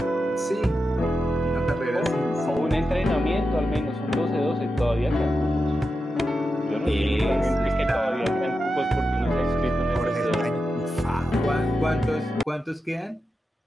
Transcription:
Already playing: grand piano F#3 C#4 E4, tonewheel organ A3 E4 F#4, flugelhorn B4
0.00 grand piano A4
0.06 grand piano B4
0.64 analog synth bass B1, flugelhorn A4, cajon bass
0.98 analog synth bass E1, grand piano E3 B3 D4, tonewheel organ E3 B3 D4 G#4, flugelhorn B4, cajon slap
1.03 grand piano G#4
1.68 analog synth bass E1, cajon bass
2.01 grand piano E3 B3 D4
2.06 grand piano F#4, cajon slap
2.12 grand piano G#4
2.38 grand piano E5
2.71 analog synth bass E1, grand piano G#5, cajon bass
3.04 analog synth bass A1, grand piano A2 G3 B3 C#4, tonewheel organ G3 A3 C#4, cajon bass
3.09 grand piano F#4
3.75 analog synth bass A1, cajon bass
4.08 grand piano A2 G3 B3 C#4
4.13 grand piano F#4, cajon slap
4.78 analog synth bass A1, cajon bass
5.10 grand piano D3 C#4 E4, tonewheel organ E3 C#4 E4 F#4, cajon slap
5.15 analog synth bass D2, grand piano F#4
5.82 analog synth bass C#2, cajon bass
6.15 grand piano D3 C#4 E4
6.20 grand piano G4, cajon slap
6.27 grand piano A4
6.85 analog synth bass C#2, cajon slap
7.19 analog synth bass F#1, grand piano F#3 C#4 E4, flugelhorn E5, cajon bass
7.24 grand piano G#4
7.31 grand piano A4
7.89 analog synth bass B1, cajon bass
8.18 flugelhorn F5
8.22 grand piano F#3 C#4 E4, flugelhorn F#5
8.26 grand piano F#4, cajon slap
8.59 flugelhorn F#5
8.91 analog synth bass B1, cajon bass
9.25 analog synth bass E1, grand piano E3 B3 D4, tonewheel organ E3 B3 D4 G#4, flugelhorn D5, cajon slap
9.31 grand piano G#4
9.96 analog synth bass E1, cajon bass
10.28 grand piano E3 B3 D4
10.34 grand piano G#4, cajon slap
10.98 analog synth bass E1, cajon bass
11.32 analog synth bass A1, grand piano A2 G3 B3, tonewheel organ G3 A3 C#5, cajon bass
11.36 grand piano C#4 F4
11.44 grand piano F#4
12.03 analog synth bass A1, cajon bass
12.35 grand piano A2 G3 B3 C#4

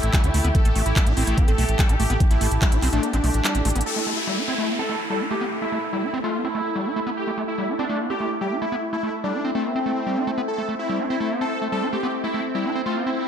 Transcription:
Already playing: synth texture A3 G4, analog synth lead E4, ambient pad E4 A4 E5
0.03 analog synth bass A1, closed hi-hat
0.13 acid bass G3, kick, clap, closed hi-hat
0.24 analog synth bass D2, acid bass E4, closed hi-hat
0.34 analog synth bass D2, acid bass A3, open hi-hat
0.45 analog synth bass D2, acid bass B3, closed hi-hat
0.55 analog synth lead A4, kick, closed hi-hat
0.65 analog synth bass A1, acid bass A3, closed hi-hat
0.76 analog synth bass A1, acid bass A3, open hi-hat
0.86 analog synth bass A1, analog synth lead E4, closed hi-hat
0.96 acid bass G3, kick, clap, closed hi-hat
1.07 analog synth bass A1, acid bass E4, closed hi-hat
1.17 analog synth bass A1, acid bass C4, analog synth lead E4, open hi-hat
1.27 analog synth bass A1, acid bass A3, closed hi-hat
1.38 acid bass B3, kick, closed hi-hat
1.48 analog synth bass A1, acid bass C4, analog synth lead A4, closed hi-hat
1.58 analog synth bass B1, acid bass A3, open hi-hat
1.69 analog synth bass A1, closed hi-hat
1.79 acid bass G3, analog synth lead A4, kick, clap, closed hi-hat
1.89 analog synth bass A1, acid bass E4, ambient pad A5, closed hi-hat
2.00 analog synth bass A1, acid bass A3, analog synth lead G4, open hi-hat
2.10 analog synth bass A1, acid bass B3, closed hi-hat
2.20 kick, closed hi-hat
2.31 analog synth bass A1, acid bass A3, analog synth lead E4, closed hi-hat
2.41 analog synth bass A1, acid bass A3, open hi-hat
2.51 analog synth bass A1, closed hi-hat
2.62 acid bass G3, analog synth lead E4, kick, clap, closed hi-hat
2.72 analog synth bass A1, acid bass E4, closed hi-hat
2.82 analog synth bass B1, acid bass C4, clap, open hi-hat
2.93 analog synth bass A1, acid bass A3, analog synth lead D4, closed hi-hat
3.03 acid bass B3, closed hi-hat
3.13 analog synth bass A1, acid bass C4, analog synth lead D4, closed hi-hat
3.24 analog synth bass B1, acid bass A3, open hi-hat
3.34 analog synth bass A1, closed hi-hat
3.44 acid bass G3, clap, closed hi-hat
3.55 analog synth bass A1, acid bass E4, closed hi-hat
3.65 analog synth bass A1, acid bass A3, closed hi-hat, open hi-hat
3.70 closed hi-hat
3.76 analog synth bass A1, acid bass B3, closed hi-hat
3.81 closed hi-hat
3.86 synth texture A3 E4, ambient pad E4, analog synth lead A4, downlifter
3.96 acid bass A3
4.07 acid bass A3
4.14 analog synth lead E4, ambient pad A4
4.27 acid bass G3
4.38 acid bass E4
4.48 acid bass C4, analog synth lead E4
4.58 acid bass A3
4.69 acid bass B3
4.79 acid bass C4, analog synth lead A4
4.89 acid bass A3
5.10 acid bass G3, analog synth lead A4
5.20 acid bass E4
5.26 ambient pad E5
5.31 acid bass A3, analog synth lead G4
5.41 acid bass B3
5.62 acid bass A3, analog synth lead E4
5.72 acid bass A3
5.93 acid bass G3, analog synth lead E4
6.03 acid bass E4
6.14 acid bass C4
6.24 acid bass A3, analog synth lead F4
6.34 acid bass B3
6.45 acid bass C4, analog synth lead E4
6.55 acid bass A3
6.76 acid bass G3
6.86 acid bass E4
6.96 acid bass A3
7.07 acid bass B3
7.17 analog synth lead G4
7.27 acid bass A3
7.38 acid bass A3
7.48 analog synth lead E4
7.58 acid bass G3
7.69 acid bass E4
7.79 acid bass C4, analog synth lead D4
7.89 acid bass A3
8.00 acid bass B3
8.10 acid bass C4, analog synth lead G4
8.20 acid bass A3
8.41 acid bass G3, analog synth lead G4
8.51 acid bass E4
8.62 acid bass A3, analog synth lead E4
8.72 acid bass B3
8.93 acid bass A3, analog synth lead E4
9.03 acid bass A3
9.24 acid bass G3, analog synth lead D4
9.34 acid bass E4
9.45 acid bass C4
9.55 acid bass A3, analog synth lead C4
9.65 acid bass B3
9.76 acid bass C4, analog synth lead C4
9.86 acid bass A3
10.07 acid bass G3
10.17 acid bass E4
10.27 acid bass A3
10.38 acid bass B3
10.48 synth texture C4, analog synth lead A4
10.58 acid bass A3
10.69 acid bass A3
10.79 analog synth lead E4
10.89 acid bass G3
11.00 acid bass E4
11.10 acid bass C4, analog synth lead E4
11.20 acid bass A3
11.31 acid bass B3
11.41 acid bass C4, analog synth lead A4
11.62 acid bass A3
11.72 acid bass G3, analog synth lead A4
11.82 acid bass E4
11.93 acid bass A3, analog synth lead G4
12.03 acid bass B3
12.24 acid bass A3, analog synth lead E4
12.34 acid bass A3
12.55 acid bass G3, analog synth lead E4
12.65 acid bass E4
12.76 acid bass C4
12.86 acid bass A3, analog synth lead F4
12.96 acid bass B3
13.07 acid bass C4, analog synth lead E4

